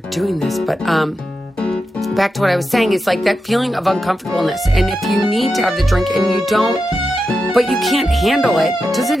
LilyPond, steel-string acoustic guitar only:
\new Staff \with { instrumentName = "Steel-string acoustic guitar" } { \time 3/4 \key fis \minor \tempo 4 = 157 fis,4 <fis a cis' fis'>8 r8 <fis a cis' fis'>8 r8 | cis4 <fis a cis' fis'>8 r8 <fis a cis' fis'>8 r8 | cis4 <fis a cis' fis'>8 r8 <fis a cis' fis'>8 r8 | cis4 <eis gis cis' eis'>8 r8 <eis gis cis' eis'>8 r8 |
r4 <fis a cis' fis'>8 r8 <fis a cis' fis'>8 r8 | r4 <fis a cis' fis'>8 r8 <fis a cis' fis'>8 r8 | r4 <fis a cis' fis'>8 r8 <fis a cis' fis'>8 r8 | r4 <eis gis cis' eis'>8 r8 <eis gis cis' eis'>8 r8 | }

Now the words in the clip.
doing this. But, um, back to what I was saying is like that feeling of uncomfortableness. And if you need to have the drink and you don't, but you can't handle it. Does it